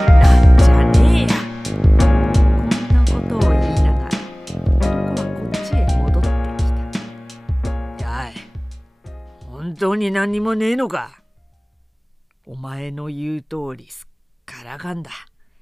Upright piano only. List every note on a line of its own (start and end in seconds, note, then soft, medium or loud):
0.00 0.41 G3 medium
0.00 0.42 C#4 medium
0.00 0.42 F4 medium
0.00 0.60 C#5 medium
0.00 0.61 D#5 loud
0.07 0.22 F5 medium
0.23 0.56 G5 medium
0.58 1.83 A#2 medium
0.58 1.84 A#3 medium
0.58 1.84 G#4 medium
0.58 1.85 C#5 loud
1.99 3.24 A#2 medium
1.99 3.25 A#3 medium
1.99 3.25 G#4 medium
1.99 3.26 C#5 medium
3.39 4.65 F3 medium
3.39 4.65 C4 medium
3.39 3.48 G4 medium
3.39 4.66 D#5 loud
3.48 4.69 G#4 medium
4.80 6.06 G3 medium
4.80 6.07 C#4 medium
4.80 6.07 F4 medium
4.80 5.51 D#5 medium
5.17 5.50 C#5 medium
5.52 5.70 D#5 medium
5.72 5.87 F5 medium
5.88 6.21 G5 medium
6.23 7.48 A#2 medium
6.23 7.48 A#3 medium
6.23 7.49 G#4 medium
6.23 7.49 C#5 loud
7.64 8.89 A#2 medium
7.64 8.89 A#3 medium
7.64 8.90 G#4 medium
7.64 8.90 C#5 medium
9.04 10.30 F3 medium
9.04 10.30 C4 medium
9.04 9.13 G4 medium
9.04 10.31 D#5 medium
9.13 10.34 G#4 medium
10.45 11.71 G3 medium
10.45 11.71 C#4 medium
10.45 11.72 F4 medium
10.45 11.15 D#5 medium
10.82 11.15 C#5 medium
11.17 11.35 D#5 medium
11.36 11.51 F5 medium
11.53 11.86 G5 medium